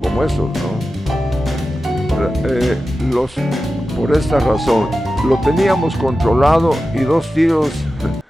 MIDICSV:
0, 0, Header, 1, 6, 480
1, 0, Start_track
1, 0, Tempo, 513699
1, 45, Time_signature, 4, 2, 24, 8
1, 7670, End_track
2, 0, Start_track
2, 0, Title_t, "Grand piano"
2, 0, Program_c, 0, 0
2, 1025, Note_on_c, 0, 76, 74
2, 1025, Note_on_c, 0, 79, 87
2, 1028, Note_on_c, 0, 74, 71
2, 1031, Note_on_c, 0, 67, 68
2, 1696, Note_off_c, 0, 76, 0
2, 1696, Note_off_c, 0, 79, 0
2, 1698, Note_off_c, 0, 74, 0
2, 1699, Note_off_c, 0, 67, 0
2, 1726, Note_on_c, 0, 78, 94
2, 1729, Note_on_c, 0, 66, 67
2, 1957, Note_off_c, 0, 78, 0
2, 1958, Note_off_c, 0, 66, 0
2, 1970, Note_on_c, 0, 76, 78
2, 1973, Note_on_c, 0, 69, 64
2, 1974, Note_on_c, 0, 64, 64
2, 1974, Note_on_c, 0, 73, 60
2, 2412, Note_off_c, 0, 76, 0
2, 2414, Note_off_c, 0, 69, 0
2, 2415, Note_off_c, 0, 64, 0
2, 2415, Note_off_c, 0, 73, 0
2, 4019, Note_on_c, 0, 78, 82
2, 4124, Note_off_c, 0, 78, 0
2, 4124, Note_on_c, 0, 79, 92
2, 4244, Note_off_c, 0, 79, 0
2, 4250, Note_on_c, 0, 80, 90
2, 4360, Note_off_c, 0, 80, 0
2, 4369, Note_on_c, 0, 82, 100
2, 4486, Note_off_c, 0, 82, 0
2, 4493, Note_on_c, 0, 73, 55
2, 4600, Note_on_c, 0, 77, 103
2, 4601, Note_off_c, 0, 73, 0
2, 4722, Note_off_c, 0, 77, 0
2, 4730, Note_on_c, 0, 82, 83
2, 4840, Note_off_c, 0, 82, 0
2, 4845, Note_on_c, 0, 83, 99
2, 4964, Note_off_c, 0, 83, 0
2, 4965, Note_on_c, 0, 79, 87
2, 5077, Note_off_c, 0, 79, 0
2, 5086, Note_on_c, 0, 81, 104
2, 5205, Note_off_c, 0, 81, 0
2, 5216, Note_on_c, 0, 80, 88
2, 5312, Note_on_c, 0, 81, 108
2, 5323, Note_off_c, 0, 80, 0
2, 5328, Note_on_c, 0, 79, 86
2, 5470, Note_off_c, 0, 79, 0
2, 5789, Note_on_c, 0, 77, 84
2, 5811, Note_off_c, 0, 81, 0
2, 6266, Note_on_c, 0, 76, 74
2, 6290, Note_off_c, 0, 77, 0
2, 6507, Note_on_c, 0, 74, 78
2, 6521, Note_off_c, 0, 76, 0
2, 6961, Note_off_c, 0, 74, 0
2, 7670, End_track
3, 0, Start_track
3, 0, Title_t, "Tine electric piano"
3, 0, Program_c, 1, 4
3, 40, Note_on_c, 1, 50, 79
3, 44, Note_on_c, 1, 55, 77
3, 45, Note_on_c, 1, 60, 71
3, 53, Note_on_c, 1, 65, 95
3, 847, Note_off_c, 1, 50, 0
3, 849, Note_off_c, 1, 55, 0
3, 849, Note_off_c, 1, 60, 0
3, 853, Note_off_c, 1, 65, 0
3, 991, Note_on_c, 1, 50, 75
3, 991, Note_on_c, 1, 55, 67
3, 997, Note_on_c, 1, 60, 68
3, 1006, Note_on_c, 1, 64, 78
3, 1199, Note_off_c, 1, 50, 0
3, 1199, Note_off_c, 1, 55, 0
3, 1202, Note_off_c, 1, 60, 0
3, 1206, Note_off_c, 1, 64, 0
3, 1227, Note_on_c, 1, 50, 75
3, 1228, Note_on_c, 1, 55, 63
3, 1236, Note_on_c, 1, 60, 72
3, 1240, Note_on_c, 1, 62, 75
3, 1639, Note_off_c, 1, 50, 0
3, 1640, Note_off_c, 1, 55, 0
3, 1644, Note_off_c, 1, 60, 0
3, 1646, Note_off_c, 1, 62, 0
3, 1710, Note_on_c, 1, 50, 68
3, 1716, Note_on_c, 1, 55, 53
3, 1726, Note_on_c, 1, 60, 57
3, 1735, Note_on_c, 1, 66, 64
3, 1918, Note_off_c, 1, 50, 0
3, 1921, Note_off_c, 1, 55, 0
3, 1926, Note_off_c, 1, 60, 0
3, 1931, Note_off_c, 1, 66, 0
3, 1954, Note_on_c, 1, 49, 71
3, 1962, Note_on_c, 1, 54, 66
3, 1962, Note_on_c, 1, 59, 66
3, 1973, Note_on_c, 1, 64, 75
3, 2763, Note_off_c, 1, 49, 0
3, 2767, Note_off_c, 1, 54, 0
3, 2767, Note_off_c, 1, 59, 0
3, 2773, Note_off_c, 1, 64, 0
3, 3144, Note_on_c, 1, 61, 96
3, 3151, Note_on_c, 1, 54, 78
3, 3158, Note_on_c, 1, 59, 72
3, 3162, Note_on_c, 1, 62, 97
3, 3557, Note_off_c, 1, 61, 0
3, 3561, Note_off_c, 1, 54, 0
3, 3564, Note_off_c, 1, 59, 0
3, 3566, Note_off_c, 1, 62, 0
3, 3628, Note_on_c, 1, 49, 75
3, 3631, Note_on_c, 1, 54, 67
3, 3642, Note_on_c, 1, 59, 71
3, 3647, Note_on_c, 1, 64, 75
3, 3837, Note_off_c, 1, 49, 0
3, 3838, Note_off_c, 1, 54, 0
3, 3844, Note_off_c, 1, 59, 0
3, 3846, Note_off_c, 1, 64, 0
3, 3875, Note_on_c, 1, 48, 75
3, 3877, Note_on_c, 1, 53, 66
3, 3885, Note_on_c, 1, 58, 69
3, 3888, Note_on_c, 1, 63, 84
3, 4684, Note_off_c, 1, 48, 0
3, 4685, Note_off_c, 1, 53, 0
3, 4689, Note_off_c, 1, 58, 0
3, 4690, Note_off_c, 1, 63, 0
3, 4814, Note_on_c, 1, 47, 77
3, 4819, Note_on_c, 1, 52, 74
3, 4827, Note_on_c, 1, 57, 67
3, 4835, Note_on_c, 1, 61, 83
3, 5030, Note_off_c, 1, 47, 0
3, 5033, Note_off_c, 1, 52, 0
3, 5036, Note_off_c, 1, 57, 0
3, 5041, Note_off_c, 1, 61, 0
3, 5059, Note_on_c, 1, 47, 77
3, 5066, Note_on_c, 1, 52, 67
3, 5072, Note_on_c, 1, 57, 60
3, 5076, Note_on_c, 1, 64, 78
3, 5475, Note_off_c, 1, 47, 0
3, 5478, Note_off_c, 1, 52, 0
3, 5482, Note_off_c, 1, 57, 0
3, 5484, Note_off_c, 1, 64, 0
3, 5548, Note_on_c, 1, 47, 60
3, 5553, Note_on_c, 1, 52, 61
3, 5561, Note_on_c, 1, 57, 57
3, 5568, Note_on_c, 1, 64, 62
3, 5757, Note_off_c, 1, 47, 0
3, 5760, Note_off_c, 1, 52, 0
3, 5764, Note_off_c, 1, 57, 0
3, 5767, Note_off_c, 1, 64, 0
3, 5790, Note_on_c, 1, 47, 61
3, 5792, Note_on_c, 1, 52, 56
3, 5800, Note_on_c, 1, 57, 57
3, 5805, Note_on_c, 1, 62, 68
3, 6602, Note_off_c, 1, 47, 0
3, 6603, Note_off_c, 1, 52, 0
3, 6607, Note_off_c, 1, 57, 0
3, 6610, Note_off_c, 1, 62, 0
3, 7465, Note_on_c, 1, 47, 73
3, 7471, Note_on_c, 1, 52, 68
3, 7476, Note_on_c, 1, 57, 61
3, 7482, Note_on_c, 1, 62, 85
3, 7670, Note_off_c, 1, 47, 0
3, 7670, Note_off_c, 1, 52, 0
3, 7670, Note_off_c, 1, 57, 0
3, 7670, Note_off_c, 1, 62, 0
3, 7670, End_track
4, 0, Start_track
4, 0, Title_t, "Fingered electric bass"
4, 0, Program_c, 2, 33
4, 36, Note_on_c, 2, 31, 99
4, 263, Note_off_c, 2, 31, 0
4, 275, Note_on_c, 2, 31, 92
4, 396, Note_off_c, 2, 31, 0
4, 522, Note_on_c, 2, 34, 82
4, 746, Note_off_c, 2, 34, 0
4, 760, Note_on_c, 2, 43, 86
4, 878, Note_off_c, 2, 43, 0
4, 889, Note_on_c, 2, 43, 91
4, 986, Note_off_c, 2, 43, 0
4, 992, Note_on_c, 2, 36, 107
4, 1444, Note_off_c, 2, 36, 0
4, 1479, Note_on_c, 2, 40, 90
4, 1821, Note_off_c, 2, 40, 0
4, 1845, Note_on_c, 2, 43, 91
4, 1950, Note_off_c, 2, 43, 0
4, 1955, Note_on_c, 2, 38, 105
4, 2075, Note_off_c, 2, 38, 0
4, 2195, Note_on_c, 2, 38, 106
4, 2315, Note_off_c, 2, 38, 0
4, 2437, Note_on_c, 2, 37, 87
4, 2663, Note_off_c, 2, 37, 0
4, 2677, Note_on_c, 2, 37, 78
4, 2790, Note_off_c, 2, 37, 0
4, 2796, Note_on_c, 2, 37, 96
4, 2908, Note_off_c, 2, 37, 0
4, 3149, Note_on_c, 2, 50, 95
4, 3272, Note_off_c, 2, 50, 0
4, 3391, Note_on_c, 2, 33, 82
4, 3843, Note_off_c, 2, 33, 0
4, 3873, Note_on_c, 2, 31, 91
4, 4101, Note_off_c, 2, 31, 0
4, 4109, Note_on_c, 2, 31, 88
4, 4232, Note_off_c, 2, 31, 0
4, 4353, Note_on_c, 2, 34, 93
4, 4581, Note_off_c, 2, 34, 0
4, 4593, Note_on_c, 2, 43, 84
4, 4710, Note_off_c, 2, 43, 0
4, 4716, Note_on_c, 2, 43, 100
4, 4828, Note_off_c, 2, 43, 0
4, 4833, Note_on_c, 2, 33, 114
4, 5285, Note_off_c, 2, 33, 0
4, 5319, Note_on_c, 2, 41, 74
4, 5536, Note_off_c, 2, 41, 0
4, 5557, Note_on_c, 2, 40, 82
4, 5775, Note_off_c, 2, 40, 0
4, 5794, Note_on_c, 2, 38, 85
4, 6021, Note_off_c, 2, 38, 0
4, 6036, Note_on_c, 2, 38, 92
4, 6155, Note_off_c, 2, 38, 0
4, 6163, Note_on_c, 2, 41, 70
4, 6272, Note_off_c, 2, 41, 0
4, 6400, Note_on_c, 2, 33, 76
4, 7201, Note_off_c, 2, 33, 0
4, 7235, Note_on_c, 2, 38, 84
4, 7355, Note_off_c, 2, 38, 0
4, 7364, Note_on_c, 2, 36, 65
4, 7589, Note_off_c, 2, 36, 0
4, 7670, End_track
5, 0, Start_track
5, 0, Title_t, "Muted fingered electric bass strokes"
5, 2321, Note_on_c, 9, 29, 39
5, 2414, Note_off_c, 9, 29, 0
5, 3042, Note_on_c, 9, 29, 31
5, 3135, Note_off_c, 9, 29, 0
5, 3279, Note_on_c, 9, 29, 38
5, 3372, Note_off_c, 9, 29, 0
5, 6279, Note_on_c, 9, 29, 31
5, 6372, Note_off_c, 9, 29, 0
5, 7670, End_track
6, 0, Start_track
6, 0, Title_t, "Drums"
6, 33, Note_on_c, 9, 44, 81
6, 33, Note_on_c, 9, 51, 72
6, 36, Note_on_c, 9, 36, 93
6, 127, Note_off_c, 9, 44, 0
6, 127, Note_off_c, 9, 51, 0
6, 129, Note_off_c, 9, 36, 0
6, 271, Note_on_c, 9, 44, 82
6, 271, Note_on_c, 9, 51, 62
6, 274, Note_on_c, 9, 36, 79
6, 365, Note_off_c, 9, 44, 0
6, 365, Note_off_c, 9, 51, 0
6, 368, Note_off_c, 9, 36, 0
6, 509, Note_on_c, 9, 44, 90
6, 509, Note_on_c, 9, 51, 79
6, 519, Note_on_c, 9, 38, 106
6, 602, Note_off_c, 9, 44, 0
6, 602, Note_off_c, 9, 51, 0
6, 612, Note_off_c, 9, 38, 0
6, 754, Note_on_c, 9, 44, 83
6, 754, Note_on_c, 9, 51, 61
6, 764, Note_on_c, 9, 38, 30
6, 848, Note_off_c, 9, 44, 0
6, 848, Note_off_c, 9, 51, 0
6, 858, Note_off_c, 9, 38, 0
6, 878, Note_on_c, 9, 51, 54
6, 888, Note_on_c, 9, 38, 26
6, 972, Note_off_c, 9, 51, 0
6, 982, Note_off_c, 9, 38, 0
6, 994, Note_on_c, 9, 36, 62
6, 994, Note_on_c, 9, 44, 86
6, 994, Note_on_c, 9, 51, 77
6, 1087, Note_off_c, 9, 44, 0
6, 1087, Note_off_c, 9, 51, 0
6, 1088, Note_off_c, 9, 36, 0
6, 1235, Note_on_c, 9, 36, 65
6, 1238, Note_on_c, 9, 44, 66
6, 1238, Note_on_c, 9, 51, 52
6, 1329, Note_off_c, 9, 36, 0
6, 1331, Note_off_c, 9, 44, 0
6, 1331, Note_off_c, 9, 51, 0
6, 1360, Note_on_c, 9, 51, 62
6, 1370, Note_on_c, 9, 38, 99
6, 1454, Note_off_c, 9, 51, 0
6, 1464, Note_off_c, 9, 38, 0
6, 1477, Note_on_c, 9, 44, 75
6, 1477, Note_on_c, 9, 51, 88
6, 1571, Note_off_c, 9, 44, 0
6, 1571, Note_off_c, 9, 51, 0
6, 1715, Note_on_c, 9, 44, 79
6, 1715, Note_on_c, 9, 51, 61
6, 1808, Note_off_c, 9, 44, 0
6, 1808, Note_off_c, 9, 51, 0
6, 1844, Note_on_c, 9, 51, 61
6, 1938, Note_off_c, 9, 51, 0
6, 1955, Note_on_c, 9, 36, 100
6, 1956, Note_on_c, 9, 44, 72
6, 1956, Note_on_c, 9, 51, 84
6, 2049, Note_off_c, 9, 36, 0
6, 2049, Note_off_c, 9, 44, 0
6, 2049, Note_off_c, 9, 51, 0
6, 2194, Note_on_c, 9, 44, 78
6, 2194, Note_on_c, 9, 51, 62
6, 2195, Note_on_c, 9, 36, 76
6, 2287, Note_off_c, 9, 44, 0
6, 2287, Note_off_c, 9, 51, 0
6, 2289, Note_off_c, 9, 36, 0
6, 2323, Note_on_c, 9, 51, 66
6, 2416, Note_off_c, 9, 51, 0
6, 2434, Note_on_c, 9, 44, 87
6, 2434, Note_on_c, 9, 51, 85
6, 2444, Note_on_c, 9, 38, 111
6, 2528, Note_off_c, 9, 44, 0
6, 2528, Note_off_c, 9, 51, 0
6, 2538, Note_off_c, 9, 38, 0
6, 2678, Note_on_c, 9, 44, 75
6, 2678, Note_on_c, 9, 51, 57
6, 2688, Note_on_c, 9, 38, 33
6, 2771, Note_off_c, 9, 44, 0
6, 2771, Note_off_c, 9, 51, 0
6, 2781, Note_off_c, 9, 38, 0
6, 2801, Note_on_c, 9, 51, 62
6, 2894, Note_off_c, 9, 51, 0
6, 2914, Note_on_c, 9, 44, 76
6, 2914, Note_on_c, 9, 51, 85
6, 3008, Note_off_c, 9, 44, 0
6, 3008, Note_off_c, 9, 51, 0
6, 3155, Note_on_c, 9, 44, 78
6, 3155, Note_on_c, 9, 51, 53
6, 3165, Note_on_c, 9, 38, 27
6, 3249, Note_off_c, 9, 44, 0
6, 3249, Note_off_c, 9, 51, 0
6, 3259, Note_off_c, 9, 38, 0
6, 3282, Note_on_c, 9, 51, 59
6, 3293, Note_on_c, 9, 38, 116
6, 3376, Note_off_c, 9, 51, 0
6, 3386, Note_off_c, 9, 38, 0
6, 3398, Note_on_c, 9, 44, 80
6, 3398, Note_on_c, 9, 51, 72
6, 3491, Note_off_c, 9, 44, 0
6, 3491, Note_off_c, 9, 51, 0
6, 3636, Note_on_c, 9, 44, 74
6, 3636, Note_on_c, 9, 51, 62
6, 3729, Note_off_c, 9, 44, 0
6, 3729, Note_off_c, 9, 51, 0
6, 3873, Note_on_c, 9, 36, 102
6, 3880, Note_on_c, 9, 44, 77
6, 3880, Note_on_c, 9, 51, 69
6, 3967, Note_off_c, 9, 36, 0
6, 3973, Note_off_c, 9, 44, 0
6, 3973, Note_off_c, 9, 51, 0
6, 4107, Note_on_c, 9, 44, 89
6, 4107, Note_on_c, 9, 51, 58
6, 4111, Note_on_c, 9, 36, 80
6, 4201, Note_off_c, 9, 44, 0
6, 4201, Note_off_c, 9, 51, 0
6, 4204, Note_off_c, 9, 36, 0
6, 4358, Note_on_c, 9, 44, 97
6, 4358, Note_on_c, 9, 51, 83
6, 4369, Note_on_c, 9, 38, 119
6, 4452, Note_off_c, 9, 44, 0
6, 4452, Note_off_c, 9, 51, 0
6, 4462, Note_off_c, 9, 38, 0
6, 4597, Note_on_c, 9, 44, 82
6, 4597, Note_on_c, 9, 51, 62
6, 4607, Note_on_c, 9, 38, 33
6, 4691, Note_off_c, 9, 44, 0
6, 4691, Note_off_c, 9, 51, 0
6, 4701, Note_off_c, 9, 38, 0
6, 4721, Note_on_c, 9, 51, 59
6, 4731, Note_on_c, 9, 38, 29
6, 4814, Note_off_c, 9, 51, 0
6, 4824, Note_off_c, 9, 38, 0
6, 4833, Note_on_c, 9, 36, 74
6, 4840, Note_on_c, 9, 44, 90
6, 4840, Note_on_c, 9, 51, 79
6, 4926, Note_off_c, 9, 36, 0
6, 4933, Note_off_c, 9, 44, 0
6, 4933, Note_off_c, 9, 51, 0
6, 5072, Note_on_c, 9, 36, 75
6, 5072, Note_on_c, 9, 44, 76
6, 5072, Note_on_c, 9, 51, 52
6, 5165, Note_off_c, 9, 44, 0
6, 5165, Note_off_c, 9, 51, 0
6, 5166, Note_off_c, 9, 36, 0
6, 5200, Note_on_c, 9, 51, 63
6, 5210, Note_on_c, 9, 38, 104
6, 5293, Note_off_c, 9, 51, 0
6, 5304, Note_off_c, 9, 38, 0
6, 5312, Note_on_c, 9, 44, 78
6, 5322, Note_on_c, 9, 38, 59
6, 5405, Note_off_c, 9, 44, 0
6, 5415, Note_off_c, 9, 38, 0
6, 5553, Note_on_c, 9, 44, 80
6, 5553, Note_on_c, 9, 45, 90
6, 5647, Note_off_c, 9, 44, 0
6, 5647, Note_off_c, 9, 45, 0
6, 5683, Note_on_c, 9, 43, 84
6, 5777, Note_off_c, 9, 43, 0
6, 5795, Note_on_c, 9, 36, 90
6, 5800, Note_on_c, 9, 44, 77
6, 5800, Note_on_c, 9, 51, 66
6, 5888, Note_off_c, 9, 36, 0
6, 5893, Note_off_c, 9, 44, 0
6, 5893, Note_off_c, 9, 51, 0
6, 6036, Note_on_c, 9, 36, 77
6, 6039, Note_on_c, 9, 44, 80
6, 6039, Note_on_c, 9, 51, 54
6, 6129, Note_off_c, 9, 36, 0
6, 6132, Note_off_c, 9, 44, 0
6, 6132, Note_off_c, 9, 51, 0
6, 6163, Note_on_c, 9, 51, 60
6, 6256, Note_off_c, 9, 51, 0
6, 6272, Note_on_c, 9, 44, 83
6, 6272, Note_on_c, 9, 51, 70
6, 6282, Note_on_c, 9, 38, 100
6, 6366, Note_off_c, 9, 44, 0
6, 6366, Note_off_c, 9, 51, 0
6, 6376, Note_off_c, 9, 38, 0
6, 6517, Note_on_c, 9, 44, 71
6, 6517, Note_on_c, 9, 51, 53
6, 6527, Note_on_c, 9, 38, 25
6, 6610, Note_off_c, 9, 44, 0
6, 6610, Note_off_c, 9, 51, 0
6, 6620, Note_off_c, 9, 38, 0
6, 6639, Note_on_c, 9, 51, 48
6, 6650, Note_on_c, 9, 38, 25
6, 6733, Note_off_c, 9, 51, 0
6, 6743, Note_off_c, 9, 38, 0
6, 6759, Note_on_c, 9, 44, 75
6, 6759, Note_on_c, 9, 51, 71
6, 6853, Note_off_c, 9, 44, 0
6, 6853, Note_off_c, 9, 51, 0
6, 6889, Note_on_c, 9, 38, 31
6, 6982, Note_off_c, 9, 38, 0
6, 6998, Note_on_c, 9, 44, 70
6, 6998, Note_on_c, 9, 51, 48
6, 7091, Note_off_c, 9, 44, 0
6, 7091, Note_off_c, 9, 51, 0
6, 7119, Note_on_c, 9, 51, 53
6, 7129, Note_on_c, 9, 38, 87
6, 7212, Note_off_c, 9, 51, 0
6, 7222, Note_off_c, 9, 38, 0
6, 7232, Note_on_c, 9, 44, 75
6, 7232, Note_on_c, 9, 51, 66
6, 7325, Note_off_c, 9, 44, 0
6, 7325, Note_off_c, 9, 51, 0
6, 7475, Note_on_c, 9, 44, 75
6, 7475, Note_on_c, 9, 51, 54
6, 7569, Note_off_c, 9, 44, 0
6, 7569, Note_off_c, 9, 51, 0
6, 7605, Note_on_c, 9, 51, 52
6, 7670, Note_off_c, 9, 51, 0
6, 7670, End_track
0, 0, End_of_file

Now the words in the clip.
como esos, ¿no? Eh, por esta razón, lo teníamos controlado y dos tiros,